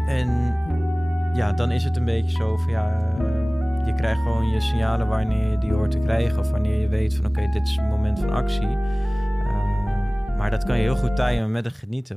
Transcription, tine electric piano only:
Already playing: E3 D4 G4 E5
0.66 E3 D4
0.71 F#4 F#5
0.77 G4
2.36 B5
2.77 F#5
3.15 C#3 B3
3.20 E4 C#5
5.65 C#3 B3
5.71 E4 G#4
7.37 G#5
7.78 E5
8.16 G3 F4
8.21 G4 A#4
10.65 G3 F4
10.71 A4 C5

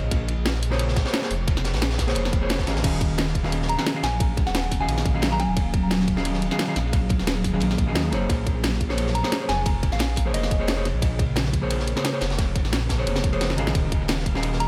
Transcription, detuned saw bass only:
0.03 A#1
0.11 A#1
0.38 A#1
1.30 F1
1.74 A#1
2.16 F1
2.33 F1
2.67 G#1
2.76 A#1
2.84 D#1
3.10 D#1
4.03 A#1
4.46 D#1
4.89 A#1
5.05 A#1
5.49 D#1
5.57 D#1
5.83 D#1
6.76 A#1
7.19 D#1
7.61 A#1
7.78 A#1
7.95 D#2
8.12 F#1
8.29 A#1
8.56 A#1
9.49 F1
9.92 A#1
10.34 F1
10.51 F1
10.94 A#1
11.02 A#1
11.28 A#1
12.22 F1
12.65 A#1
13.07 F1
13.24 F1
13.58 G#1
13.67 A#1
13.75 D#1
14.01 D#1

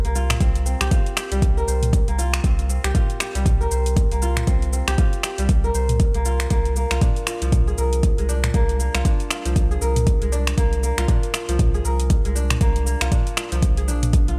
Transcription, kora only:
Already playing: G3 C4 F4 G4 A#4 C5
0.05 A#3
0.15 F4
0.41 C4
0.66 C4
0.81 G4
0.91 F4
1.17 G4
1.32 G3
1.57 A#4
1.68 C5
2.08 A#3
2.18 F4
2.44 C4
2.69 C4
2.84 G4
2.95 F4
3.20 G4
3.35 G3
3.61 A#4
3.71 C5
4.12 A#3
4.22 F4
4.47 C4
4.73 C4
4.88 G4
4.98 F4
5.24 G4
5.39 G3
5.64 A#4
5.75 C5
6.15 A#3
6.25 F4
6.51 A#3
6.76 A#3
6.91 F4
7.02 D4
7.27 F4
7.42 F3
7.67 G#4
7.78 A#4
8.18 G#3
8.29 D4
8.54 A#3
8.80 A#3
8.95 F4
9.05 D4
9.30 F4
9.46 F3
9.71 G#4
9.81 A#4
10.22 G#3
10.32 D4
10.57 A#3
10.83 A#3
10.98 F4
11.08 D4
11.34 F4
11.49 F3
11.74 G#4
11.85 A#4
12.25 G#3
12.35 D4
12.61 A#3
12.86 A#3
13.01 F4
13.12 D4
13.37 F4
13.52 F3
13.77 G#4
13.88 D4
14.28 F4

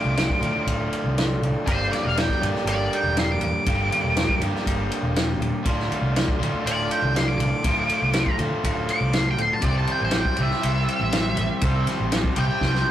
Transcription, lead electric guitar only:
Already playing: D6
1.67 C5
1.93 D5
2.06 F5
2.18 G5
2.68 D5
2.95 G5
3.19 C6
3.32 D6
3.44 D6
6.66 D5
6.92 G5
7.17 C6
7.28 D6
7.38 D6
8.90 D6
9.14 C6
9.31 G5
9.42 C6
9.53 A5
9.62 D5
9.78 A5
9.92 G5
10.05 C5
10.18 G5
10.42 E5
12.39 G5

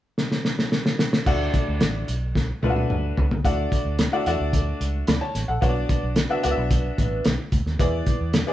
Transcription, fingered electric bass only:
1.27 D2
1.69 D2
1.82 A1
2.09 B1
2.63 C#2
2.90 D2
3.17 C#2
3.45 D2
3.85 D2
4.27 E2
4.40 D2
4.81 C#2
5.08 D2
5.35 A1
5.49 A#1
5.62 B1
6.03 B1
6.45 C#2
6.58 B1
6.99 A1
7.26 B1
7.52 D2
7.66 D#2
7.80 E2
8.21 E2

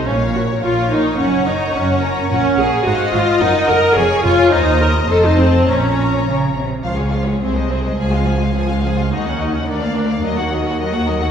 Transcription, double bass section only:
0.07 A#1
0.63 A#1
1.19 F#1
1.74 F#1
2.30 A#1
2.58 A#1
2.85 G#1
3.13 G#1
3.41 F#1
3.69 F#1
3.97 F1
4.25 F1
4.53 D#2
5.10 F1
5.68 A#1
6.84 C#2
7.42 C2
7.99 C#2
9.13 D#2
9.69 D2
10.24 D#2

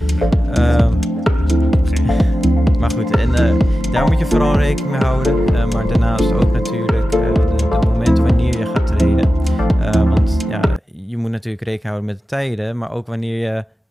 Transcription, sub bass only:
Already playing: D2
0.21 A1
0.56 D2
0.92 D2
1.38 D2
1.73 D2
2.09 A1
2.43 D2
2.79 D2
3.26 D2
3.61 G1
3.96 D1
4.31 G1
4.67 G1
5.14 G1
5.48 G1
5.84 D1
6.18 G1
6.54 G1
7.01 G1
7.36 D2
7.71 A1
8.06 D2
8.42 D2
8.88 D2
9.23 D2
9.59 A1
9.93 D2
10.29 D2

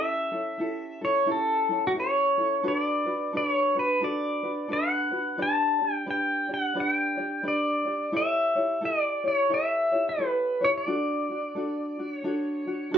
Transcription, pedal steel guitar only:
Already playing: E5
1.05 C#5
1.32 A4
1.87 F#4
2.00 C#5
2.68 D5
3.37 D5
3.48 C#5
3.79 B4
4.04 D5
4.73 F#5
5.42 A5
5.93 G5
6.11 G5
6.54 F#5
6.80 G5
7.48 D5
8.17 E5
8.85 D5
9.28 C#5
9.54 E5
10.09 B4
10.64 C#5
10.78 D5
12.13 C#5

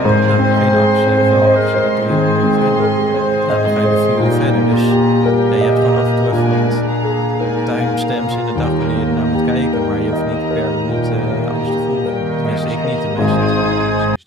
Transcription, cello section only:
0.04 G#2
1.06 G#2
2.11 G#2
3.14 G#2
4.19 A#2
5.26 A#2
6.31 A#2
7.41 A#2
8.57 D#3
9.73 D#3
10.91 D#3
12.07 D#3
13.19 G#2

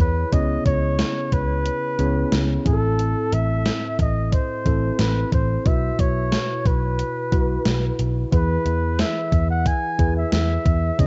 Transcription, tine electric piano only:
Already playing: E4 G#4 C#5
0.32 C#3 B3 C#4 E4 G#4 C#5
1.99 B3 C#4 E4 G#4 C#5
2.65 A2 C4 E4 G#4
2.73 A4
4.65 C4 E4 A4
5.65 B2 E4 F#4 B4
7.32 E4 F#4 B4
8.32 E3 E4 G#4 B4
9.99 E4 G#4 B4
10.98 C#3 B3 C#4 E4 G#4 C#5

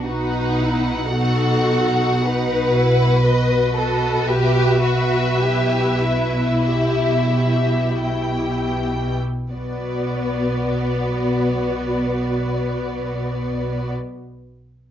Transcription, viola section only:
0.07 F#4 B4
0.58 E4
1.10 D#4 A4
2.22 D#4 F#4
2.75 E4
3.27 F#4 B4
5.41 E4
6.67 G4
7.33 G4
8.00 E4 G4
9.50 B3 F#4

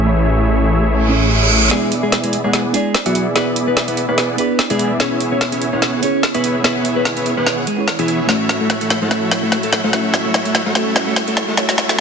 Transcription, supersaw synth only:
Already playing: A3 E4 G#4 C#5 E5
1.71 B3 E4 G#4 D5 E5
2.44 B3 E4 G#4 D5 F#5
3.06 B3 E4 G#4 D5 E5
3.36 B3 E4 G#4 D5 E5
4.08 B3 E4 G#4 D5 F#5
4.70 B3 E4 G#4 D5 E5
5.00 B3 E4 G#4 C#5 E5
5.73 B3 E4 G#4 C#5 F#5
6.34 B3 E4 G#4 C#5 E5
6.64 B3 E4 G#4 C#5 E5
7.37 B3 E4 G#4 C#5 F#5
7.99 B3 E4 G#4 C#5 E5
8.29 A3 E4 F#4 C#5 E5
9.02 A3 E4 F#4 C#5 F#5
9.11 A3 E4 F#4 C#5 E5
9.84 A3 E4 F#4 C#5 F#5
9.93 A3 E4 F#4 C#5 E5
10.66 A3 E4 F#4 C#5 F#5
10.75 A3 E4 F#4 C#5 E5
11.48 A3 E4 F#4 C#5 F#5
11.57 A3 E4 F#4 C#5 E5

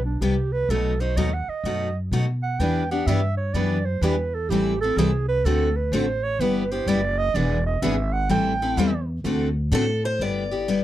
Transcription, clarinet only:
0.05 D4
0.21 G4
0.52 B4
0.70 A4
1.01 C5
1.17 D#5
1.33 F#5
1.49 D#5
2.43 F#5
2.60 G5
2.91 F#5
3.06 E5
3.37 C#5
3.54 D5
3.85 C5
4.03 B4
4.34 A4
4.49 G4
4.81 A4
4.97 G#4
5.28 B4
5.45 A4
5.76 B4
5.93 C5
6.23 C#5
6.40 B4
6.72 C5
6.88 D5
7.18 D#5
7.35 D5
7.66 D#5
7.82 E5
8.13 F#5
8.31 G5

